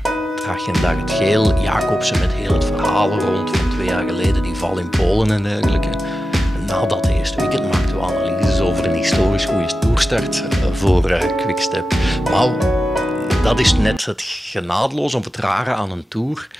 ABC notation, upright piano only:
X:1
M:4/4
L:1/8
Q:1/4=86
K:C#m
V:1 name="Upright piano"
[DB]3 [Ec]2 [Fd]2 [Gc] | [DB] [B,G] [B,G] [DB]4 z | [EB]3 [Ec]2 [Fd]2 [Ec] | [Ec] [Ec] [Ge] [Ge]4 z |
[CA]3 [DB] [Fc] [DB] [B,G]2 |]
V:2 name="Upright piano" clef=bass
z2 [B,,D,F,] z4 [G,,D,B,]- | [G,,D,B,]6- [G,,D,B,] z | [C,E,G,]3 z2 [C,E,G,] z2 | [C,E,G,]3 z2 [C,E,G,] z2 |
z2 [B,,D,F,] z4 [G,,D,B,] |]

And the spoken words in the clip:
draag je een dag het geel. Jacobsen met heel het verhaal rond van twee jaar geleden, die val in Polen en dergelijke. En na dat eerste weekend maakten we analyses over een historisch goede toerstart eh, voor eh, Quickstep. Maar dat is net het genadeloos of het rare aan een tour.